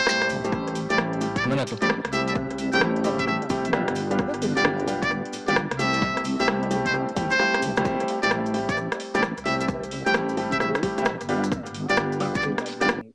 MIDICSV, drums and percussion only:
0, 0, Header, 1, 2, 480
1, 0, Start_track
1, 0, Key_signature, 0, "minor"
1, 0, Tempo, 458015
1, 549, Time_signature, 4, 2, 24, 8
1, 13639, End_track
2, 0, Start_track
2, 0, Title_t, "Drums"
2, 70, Note_on_c, 9, 37, 127
2, 76, Note_on_c, 9, 69, 41
2, 175, Note_off_c, 9, 37, 0
2, 180, Note_off_c, 9, 69, 0
2, 227, Note_on_c, 9, 37, 68
2, 227, Note_on_c, 9, 42, 52
2, 306, Note_on_c, 9, 69, 102
2, 311, Note_on_c, 9, 46, 103
2, 331, Note_off_c, 9, 37, 0
2, 331, Note_off_c, 9, 42, 0
2, 411, Note_off_c, 9, 69, 0
2, 415, Note_off_c, 9, 46, 0
2, 465, Note_on_c, 9, 69, 58
2, 467, Note_on_c, 9, 42, 63
2, 549, Note_on_c, 9, 36, 124
2, 551, Note_off_c, 9, 69, 0
2, 551, Note_on_c, 9, 69, 38
2, 572, Note_off_c, 9, 42, 0
2, 653, Note_off_c, 9, 36, 0
2, 656, Note_off_c, 9, 69, 0
2, 707, Note_on_c, 9, 42, 53
2, 789, Note_on_c, 9, 46, 107
2, 791, Note_on_c, 9, 69, 95
2, 812, Note_off_c, 9, 42, 0
2, 894, Note_off_c, 9, 46, 0
2, 896, Note_off_c, 9, 69, 0
2, 940, Note_on_c, 9, 69, 56
2, 946, Note_on_c, 9, 42, 71
2, 1028, Note_off_c, 9, 69, 0
2, 1028, Note_on_c, 9, 69, 41
2, 1029, Note_on_c, 9, 37, 123
2, 1050, Note_off_c, 9, 42, 0
2, 1133, Note_off_c, 9, 69, 0
2, 1134, Note_off_c, 9, 37, 0
2, 1186, Note_on_c, 9, 42, 37
2, 1267, Note_on_c, 9, 69, 99
2, 1269, Note_on_c, 9, 46, 102
2, 1291, Note_off_c, 9, 42, 0
2, 1372, Note_off_c, 9, 69, 0
2, 1374, Note_off_c, 9, 46, 0
2, 1425, Note_on_c, 9, 36, 104
2, 1426, Note_on_c, 9, 42, 66
2, 1427, Note_on_c, 9, 69, 54
2, 1503, Note_off_c, 9, 69, 0
2, 1503, Note_on_c, 9, 69, 37
2, 1530, Note_off_c, 9, 36, 0
2, 1531, Note_off_c, 9, 42, 0
2, 1608, Note_off_c, 9, 69, 0
2, 1667, Note_on_c, 9, 42, 36
2, 1749, Note_on_c, 9, 46, 104
2, 1752, Note_on_c, 9, 69, 98
2, 1771, Note_off_c, 9, 42, 0
2, 1854, Note_off_c, 9, 46, 0
2, 1857, Note_off_c, 9, 69, 0
2, 1903, Note_on_c, 9, 69, 56
2, 1905, Note_on_c, 9, 42, 67
2, 1984, Note_off_c, 9, 69, 0
2, 1984, Note_on_c, 9, 69, 36
2, 1988, Note_on_c, 9, 37, 122
2, 2010, Note_off_c, 9, 42, 0
2, 2088, Note_off_c, 9, 69, 0
2, 2093, Note_off_c, 9, 37, 0
2, 2146, Note_on_c, 9, 37, 66
2, 2146, Note_on_c, 9, 42, 54
2, 2228, Note_on_c, 9, 69, 98
2, 2229, Note_on_c, 9, 46, 104
2, 2250, Note_off_c, 9, 37, 0
2, 2250, Note_off_c, 9, 42, 0
2, 2333, Note_off_c, 9, 69, 0
2, 2334, Note_off_c, 9, 46, 0
2, 2386, Note_on_c, 9, 42, 66
2, 2389, Note_on_c, 9, 69, 48
2, 2465, Note_off_c, 9, 69, 0
2, 2465, Note_on_c, 9, 69, 39
2, 2468, Note_on_c, 9, 36, 121
2, 2491, Note_off_c, 9, 42, 0
2, 2570, Note_off_c, 9, 69, 0
2, 2573, Note_off_c, 9, 36, 0
2, 2625, Note_on_c, 9, 42, 55
2, 2708, Note_on_c, 9, 46, 108
2, 2708, Note_on_c, 9, 69, 88
2, 2730, Note_off_c, 9, 42, 0
2, 2813, Note_off_c, 9, 46, 0
2, 2813, Note_off_c, 9, 69, 0
2, 2854, Note_on_c, 9, 69, 52
2, 2865, Note_on_c, 9, 42, 73
2, 2944, Note_off_c, 9, 69, 0
2, 2944, Note_on_c, 9, 69, 38
2, 2947, Note_on_c, 9, 37, 115
2, 2969, Note_off_c, 9, 42, 0
2, 3049, Note_off_c, 9, 69, 0
2, 3052, Note_off_c, 9, 37, 0
2, 3104, Note_on_c, 9, 42, 39
2, 3187, Note_on_c, 9, 46, 105
2, 3187, Note_on_c, 9, 69, 104
2, 3209, Note_off_c, 9, 42, 0
2, 3292, Note_off_c, 9, 46, 0
2, 3292, Note_off_c, 9, 69, 0
2, 3344, Note_on_c, 9, 36, 60
2, 3345, Note_on_c, 9, 42, 69
2, 3348, Note_on_c, 9, 69, 55
2, 3434, Note_off_c, 9, 69, 0
2, 3434, Note_on_c, 9, 69, 39
2, 3449, Note_off_c, 9, 36, 0
2, 3449, Note_off_c, 9, 42, 0
2, 3538, Note_off_c, 9, 69, 0
2, 3585, Note_on_c, 9, 42, 39
2, 3663, Note_on_c, 9, 69, 88
2, 3668, Note_on_c, 9, 36, 101
2, 3668, Note_on_c, 9, 46, 105
2, 3690, Note_off_c, 9, 42, 0
2, 3768, Note_off_c, 9, 69, 0
2, 3773, Note_off_c, 9, 36, 0
2, 3773, Note_off_c, 9, 46, 0
2, 3823, Note_on_c, 9, 69, 52
2, 3825, Note_on_c, 9, 42, 69
2, 3909, Note_on_c, 9, 37, 121
2, 3913, Note_off_c, 9, 69, 0
2, 3913, Note_on_c, 9, 69, 41
2, 3930, Note_off_c, 9, 42, 0
2, 4014, Note_off_c, 9, 37, 0
2, 4018, Note_off_c, 9, 69, 0
2, 4066, Note_on_c, 9, 37, 67
2, 4066, Note_on_c, 9, 42, 56
2, 4143, Note_on_c, 9, 69, 86
2, 4150, Note_on_c, 9, 46, 111
2, 4171, Note_off_c, 9, 37, 0
2, 4171, Note_off_c, 9, 42, 0
2, 4247, Note_off_c, 9, 69, 0
2, 4255, Note_off_c, 9, 46, 0
2, 4305, Note_on_c, 9, 69, 49
2, 4307, Note_on_c, 9, 42, 71
2, 4387, Note_off_c, 9, 69, 0
2, 4387, Note_on_c, 9, 69, 38
2, 4388, Note_on_c, 9, 36, 122
2, 4412, Note_off_c, 9, 42, 0
2, 4491, Note_off_c, 9, 69, 0
2, 4493, Note_off_c, 9, 36, 0
2, 4547, Note_on_c, 9, 42, 56
2, 4630, Note_on_c, 9, 46, 113
2, 4633, Note_on_c, 9, 69, 90
2, 4652, Note_off_c, 9, 42, 0
2, 4735, Note_off_c, 9, 46, 0
2, 4738, Note_off_c, 9, 69, 0
2, 4787, Note_on_c, 9, 42, 73
2, 4791, Note_on_c, 9, 69, 48
2, 4867, Note_off_c, 9, 69, 0
2, 4867, Note_on_c, 9, 69, 36
2, 4870, Note_on_c, 9, 37, 115
2, 4891, Note_off_c, 9, 42, 0
2, 4972, Note_off_c, 9, 69, 0
2, 4975, Note_off_c, 9, 37, 0
2, 5026, Note_on_c, 9, 42, 39
2, 5110, Note_on_c, 9, 46, 110
2, 5111, Note_on_c, 9, 69, 90
2, 5131, Note_off_c, 9, 42, 0
2, 5215, Note_off_c, 9, 46, 0
2, 5216, Note_off_c, 9, 69, 0
2, 5265, Note_on_c, 9, 36, 99
2, 5267, Note_on_c, 9, 42, 69
2, 5269, Note_on_c, 9, 69, 48
2, 5352, Note_off_c, 9, 69, 0
2, 5352, Note_on_c, 9, 69, 34
2, 5370, Note_off_c, 9, 36, 0
2, 5372, Note_off_c, 9, 42, 0
2, 5456, Note_off_c, 9, 69, 0
2, 5507, Note_on_c, 9, 42, 39
2, 5585, Note_on_c, 9, 69, 82
2, 5590, Note_on_c, 9, 46, 109
2, 5611, Note_off_c, 9, 42, 0
2, 5690, Note_off_c, 9, 69, 0
2, 5695, Note_off_c, 9, 46, 0
2, 5739, Note_on_c, 9, 69, 51
2, 5747, Note_on_c, 9, 42, 69
2, 5828, Note_off_c, 9, 69, 0
2, 5828, Note_on_c, 9, 69, 43
2, 5830, Note_on_c, 9, 37, 114
2, 5852, Note_off_c, 9, 42, 0
2, 5933, Note_off_c, 9, 69, 0
2, 5935, Note_off_c, 9, 37, 0
2, 5988, Note_on_c, 9, 37, 66
2, 5988, Note_on_c, 9, 42, 58
2, 6070, Note_on_c, 9, 46, 111
2, 6071, Note_on_c, 9, 69, 84
2, 6092, Note_off_c, 9, 37, 0
2, 6092, Note_off_c, 9, 42, 0
2, 6175, Note_off_c, 9, 46, 0
2, 6176, Note_off_c, 9, 69, 0
2, 6216, Note_on_c, 9, 69, 52
2, 6226, Note_on_c, 9, 42, 72
2, 6309, Note_on_c, 9, 36, 127
2, 6313, Note_off_c, 9, 69, 0
2, 6313, Note_on_c, 9, 69, 38
2, 6331, Note_off_c, 9, 42, 0
2, 6414, Note_off_c, 9, 36, 0
2, 6418, Note_off_c, 9, 69, 0
2, 6467, Note_on_c, 9, 37, 54
2, 6467, Note_on_c, 9, 42, 57
2, 6543, Note_on_c, 9, 69, 89
2, 6550, Note_on_c, 9, 46, 120
2, 6571, Note_off_c, 9, 37, 0
2, 6571, Note_off_c, 9, 42, 0
2, 6648, Note_off_c, 9, 69, 0
2, 6654, Note_off_c, 9, 46, 0
2, 6702, Note_on_c, 9, 69, 56
2, 6707, Note_on_c, 9, 46, 69
2, 6783, Note_off_c, 9, 69, 0
2, 6783, Note_on_c, 9, 69, 39
2, 6790, Note_on_c, 9, 37, 123
2, 6812, Note_off_c, 9, 46, 0
2, 6888, Note_off_c, 9, 69, 0
2, 6895, Note_off_c, 9, 37, 0
2, 6946, Note_on_c, 9, 42, 38
2, 7029, Note_on_c, 9, 46, 111
2, 7031, Note_on_c, 9, 69, 98
2, 7051, Note_off_c, 9, 42, 0
2, 7134, Note_off_c, 9, 46, 0
2, 7136, Note_off_c, 9, 69, 0
2, 7185, Note_on_c, 9, 36, 61
2, 7186, Note_on_c, 9, 42, 69
2, 7189, Note_on_c, 9, 69, 47
2, 7272, Note_off_c, 9, 69, 0
2, 7272, Note_on_c, 9, 69, 40
2, 7290, Note_off_c, 9, 36, 0
2, 7291, Note_off_c, 9, 42, 0
2, 7377, Note_off_c, 9, 69, 0
2, 7427, Note_on_c, 9, 42, 37
2, 7508, Note_on_c, 9, 36, 102
2, 7508, Note_on_c, 9, 69, 97
2, 7509, Note_on_c, 9, 46, 114
2, 7532, Note_off_c, 9, 42, 0
2, 7613, Note_off_c, 9, 36, 0
2, 7613, Note_off_c, 9, 69, 0
2, 7614, Note_off_c, 9, 46, 0
2, 7650, Note_on_c, 9, 69, 53
2, 7666, Note_on_c, 9, 42, 68
2, 7750, Note_on_c, 9, 37, 63
2, 7755, Note_off_c, 9, 69, 0
2, 7756, Note_on_c, 9, 69, 35
2, 7771, Note_off_c, 9, 42, 0
2, 7855, Note_off_c, 9, 37, 0
2, 7860, Note_off_c, 9, 69, 0
2, 7906, Note_on_c, 9, 37, 67
2, 7906, Note_on_c, 9, 42, 57
2, 7987, Note_on_c, 9, 69, 101
2, 7989, Note_on_c, 9, 46, 112
2, 8011, Note_off_c, 9, 37, 0
2, 8011, Note_off_c, 9, 42, 0
2, 8092, Note_off_c, 9, 69, 0
2, 8094, Note_off_c, 9, 46, 0
2, 8136, Note_on_c, 9, 69, 55
2, 8147, Note_on_c, 9, 37, 87
2, 8147, Note_on_c, 9, 42, 69
2, 8227, Note_off_c, 9, 69, 0
2, 8227, Note_on_c, 9, 69, 70
2, 8229, Note_on_c, 9, 36, 124
2, 8252, Note_off_c, 9, 37, 0
2, 8252, Note_off_c, 9, 42, 0
2, 8332, Note_off_c, 9, 69, 0
2, 8334, Note_off_c, 9, 36, 0
2, 8383, Note_on_c, 9, 69, 35
2, 8386, Note_on_c, 9, 42, 53
2, 8470, Note_on_c, 9, 46, 114
2, 8488, Note_off_c, 9, 69, 0
2, 8491, Note_off_c, 9, 42, 0
2, 8575, Note_off_c, 9, 46, 0
2, 8625, Note_on_c, 9, 69, 86
2, 8626, Note_on_c, 9, 42, 69
2, 8709, Note_off_c, 9, 69, 0
2, 8709, Note_on_c, 9, 37, 120
2, 8709, Note_on_c, 9, 69, 66
2, 8731, Note_off_c, 9, 42, 0
2, 8813, Note_off_c, 9, 69, 0
2, 8814, Note_off_c, 9, 37, 0
2, 8867, Note_on_c, 9, 69, 37
2, 8868, Note_on_c, 9, 42, 37
2, 8950, Note_on_c, 9, 46, 99
2, 8972, Note_off_c, 9, 42, 0
2, 8972, Note_off_c, 9, 69, 0
2, 9055, Note_off_c, 9, 46, 0
2, 9106, Note_on_c, 9, 36, 104
2, 9107, Note_on_c, 9, 42, 66
2, 9108, Note_on_c, 9, 69, 83
2, 9191, Note_off_c, 9, 69, 0
2, 9191, Note_on_c, 9, 69, 63
2, 9211, Note_off_c, 9, 36, 0
2, 9212, Note_off_c, 9, 42, 0
2, 9296, Note_off_c, 9, 69, 0
2, 9348, Note_on_c, 9, 37, 70
2, 9348, Note_on_c, 9, 42, 36
2, 9348, Note_on_c, 9, 69, 42
2, 9430, Note_on_c, 9, 46, 114
2, 9452, Note_off_c, 9, 37, 0
2, 9452, Note_off_c, 9, 42, 0
2, 9452, Note_off_c, 9, 69, 0
2, 9535, Note_off_c, 9, 46, 0
2, 9585, Note_on_c, 9, 69, 73
2, 9587, Note_on_c, 9, 37, 32
2, 9587, Note_on_c, 9, 42, 67
2, 9669, Note_off_c, 9, 37, 0
2, 9669, Note_on_c, 9, 37, 119
2, 9670, Note_off_c, 9, 69, 0
2, 9670, Note_on_c, 9, 69, 67
2, 9692, Note_off_c, 9, 42, 0
2, 9774, Note_off_c, 9, 37, 0
2, 9775, Note_off_c, 9, 69, 0
2, 9825, Note_on_c, 9, 69, 40
2, 9826, Note_on_c, 9, 42, 52
2, 9909, Note_on_c, 9, 46, 100
2, 9930, Note_off_c, 9, 69, 0
2, 9931, Note_off_c, 9, 42, 0
2, 10013, Note_off_c, 9, 46, 0
2, 10066, Note_on_c, 9, 42, 69
2, 10068, Note_on_c, 9, 69, 85
2, 10147, Note_off_c, 9, 69, 0
2, 10147, Note_on_c, 9, 69, 74
2, 10149, Note_on_c, 9, 36, 127
2, 10171, Note_off_c, 9, 42, 0
2, 10252, Note_off_c, 9, 69, 0
2, 10254, Note_off_c, 9, 36, 0
2, 10306, Note_on_c, 9, 42, 52
2, 10312, Note_on_c, 9, 69, 41
2, 10389, Note_on_c, 9, 46, 108
2, 10411, Note_off_c, 9, 42, 0
2, 10417, Note_off_c, 9, 69, 0
2, 10494, Note_off_c, 9, 46, 0
2, 10547, Note_on_c, 9, 42, 66
2, 10549, Note_on_c, 9, 69, 88
2, 10627, Note_off_c, 9, 69, 0
2, 10627, Note_on_c, 9, 69, 63
2, 10630, Note_on_c, 9, 37, 127
2, 10652, Note_off_c, 9, 42, 0
2, 10732, Note_off_c, 9, 69, 0
2, 10735, Note_off_c, 9, 37, 0
2, 10782, Note_on_c, 9, 69, 41
2, 10786, Note_on_c, 9, 42, 36
2, 10870, Note_on_c, 9, 46, 93
2, 10887, Note_off_c, 9, 69, 0
2, 10891, Note_off_c, 9, 42, 0
2, 10975, Note_off_c, 9, 46, 0
2, 11026, Note_on_c, 9, 36, 65
2, 11027, Note_on_c, 9, 42, 65
2, 11027, Note_on_c, 9, 69, 77
2, 11111, Note_on_c, 9, 37, 69
2, 11115, Note_off_c, 9, 69, 0
2, 11115, Note_on_c, 9, 69, 66
2, 11131, Note_off_c, 9, 36, 0
2, 11132, Note_off_c, 9, 42, 0
2, 11215, Note_off_c, 9, 37, 0
2, 11220, Note_off_c, 9, 69, 0
2, 11264, Note_on_c, 9, 69, 43
2, 11267, Note_on_c, 9, 37, 71
2, 11267, Note_on_c, 9, 42, 36
2, 11349, Note_on_c, 9, 36, 112
2, 11350, Note_on_c, 9, 46, 111
2, 11369, Note_off_c, 9, 69, 0
2, 11372, Note_off_c, 9, 37, 0
2, 11372, Note_off_c, 9, 42, 0
2, 11454, Note_off_c, 9, 36, 0
2, 11454, Note_off_c, 9, 46, 0
2, 11506, Note_on_c, 9, 37, 34
2, 11506, Note_on_c, 9, 42, 64
2, 11509, Note_on_c, 9, 69, 89
2, 11582, Note_off_c, 9, 69, 0
2, 11582, Note_on_c, 9, 69, 71
2, 11589, Note_off_c, 9, 37, 0
2, 11589, Note_on_c, 9, 37, 127
2, 11611, Note_off_c, 9, 42, 0
2, 11687, Note_off_c, 9, 69, 0
2, 11694, Note_off_c, 9, 37, 0
2, 11745, Note_on_c, 9, 42, 52
2, 11746, Note_on_c, 9, 69, 42
2, 11829, Note_on_c, 9, 46, 95
2, 11850, Note_off_c, 9, 42, 0
2, 11851, Note_off_c, 9, 69, 0
2, 11933, Note_off_c, 9, 46, 0
2, 11985, Note_on_c, 9, 37, 33
2, 11985, Note_on_c, 9, 42, 63
2, 11989, Note_on_c, 9, 69, 79
2, 12069, Note_on_c, 9, 36, 127
2, 12073, Note_off_c, 9, 69, 0
2, 12073, Note_on_c, 9, 69, 78
2, 12090, Note_off_c, 9, 37, 0
2, 12090, Note_off_c, 9, 42, 0
2, 12174, Note_off_c, 9, 36, 0
2, 12178, Note_off_c, 9, 69, 0
2, 12219, Note_on_c, 9, 69, 47
2, 12225, Note_on_c, 9, 42, 53
2, 12309, Note_on_c, 9, 46, 104
2, 12323, Note_off_c, 9, 69, 0
2, 12330, Note_off_c, 9, 42, 0
2, 12413, Note_off_c, 9, 46, 0
2, 12463, Note_on_c, 9, 69, 79
2, 12465, Note_on_c, 9, 42, 68
2, 12541, Note_off_c, 9, 69, 0
2, 12541, Note_on_c, 9, 69, 74
2, 12548, Note_on_c, 9, 37, 127
2, 12569, Note_off_c, 9, 42, 0
2, 12646, Note_off_c, 9, 69, 0
2, 12653, Note_off_c, 9, 37, 0
2, 12705, Note_on_c, 9, 42, 34
2, 12708, Note_on_c, 9, 69, 41
2, 12788, Note_on_c, 9, 46, 92
2, 12810, Note_off_c, 9, 42, 0
2, 12813, Note_off_c, 9, 69, 0
2, 12892, Note_off_c, 9, 46, 0
2, 12942, Note_on_c, 9, 69, 86
2, 12944, Note_on_c, 9, 42, 65
2, 12946, Note_on_c, 9, 36, 113
2, 13017, Note_off_c, 9, 69, 0
2, 13017, Note_on_c, 9, 69, 68
2, 13049, Note_off_c, 9, 42, 0
2, 13050, Note_off_c, 9, 36, 0
2, 13122, Note_off_c, 9, 69, 0
2, 13185, Note_on_c, 9, 37, 68
2, 13185, Note_on_c, 9, 42, 35
2, 13189, Note_on_c, 9, 69, 41
2, 13267, Note_on_c, 9, 46, 107
2, 13289, Note_off_c, 9, 37, 0
2, 13289, Note_off_c, 9, 42, 0
2, 13293, Note_off_c, 9, 69, 0
2, 13371, Note_off_c, 9, 46, 0
2, 13426, Note_on_c, 9, 37, 32
2, 13426, Note_on_c, 9, 42, 64
2, 13428, Note_on_c, 9, 69, 83
2, 13503, Note_off_c, 9, 69, 0
2, 13503, Note_on_c, 9, 69, 71
2, 13508, Note_off_c, 9, 37, 0
2, 13508, Note_on_c, 9, 37, 125
2, 13530, Note_off_c, 9, 42, 0
2, 13608, Note_off_c, 9, 69, 0
2, 13612, Note_off_c, 9, 37, 0
2, 13639, End_track
0, 0, End_of_file